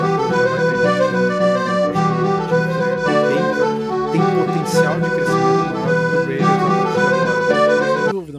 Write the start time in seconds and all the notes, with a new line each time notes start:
0.00 E3 G3 B3 F#4 G4
0.16 E3 G3 B3 F#4 A4
0.27 E2 B2 E3 G3 B3 F#4 B4
0.45 C5
0.54 E3 G3 B3 F#4 B4
0.70 E3 G3 B3 F#4 B4
0.82 B2 F#3 B3 D4 F#4 D5
0.99 C5
1.09 F#3 B3 D4 B4
1.13 F#4
1.28 D5
1.39 B2 F#3 B3 D4 F#4 D5
1.55 C5
1.65 F#3 B3 D4 F#4 D5
1.82 B3 D4 F#4
1.94 E2 B2 E3 G3 B3 F#4 G4
2.10 F#4
2.21 E3 G3 B3 F#4 G4
2.38 A4
2.47 E2 B2 E3 G3 B3 F#4 A4 B4
2.67 C5
2.77 E3 G3 B3 F#4 B4
2.89 C5
2.95 B4
3.05 D3 A3 D4 F#4 D5
3.22 B4
3.33 D3 A3 D4 F#4 C5
3.49 A3 D4 F#4 B4
3.61 D3 A3 D4 F#4 A4
3.78 A4
3.88 D3 A3 D4 F#4
4.05 A4
4.16 E2 B2 E3 G3 B3 F#4 G4
4.34 F#4
4.44 E3 G3 B3 F#4 G4
4.59 E3 G3 B3 F#4 A4
4.71 E2 B2 E3 G3 B3 F#4 B4
4.89 C5
4.98 E3 G3 B3 F#4 B4
5.18 B4
5.26 E2 B2 E3 G3 B3 E4 G4
5.54 E3 G3 B3 E4
5.66 E4 B4
5.71 E3 G3 B3 A4
5.82 E2 B2 E3 G3 B3 E4 B4
6.10 E3 G3 B3 E4
6.37 E2 B2 E3 G3 B3 F#4 G4
6.55 F#4
6.66 E3 G3 B3 F#4 G4
6.84 A4
6.94 E2 B2 E3 G3 B3 F#4 B4
7.10 C5
7.21 E3 G3 B3 F#4 B4
7.37 B4
7.48 D3 A3 D4 F#4 D5
7.53 D5
7.67 B4
7.76 D3 A3 D4 F#4 C5
7.81 C5
7.94 B4
8.05 D3 A3 D4 F#4 A4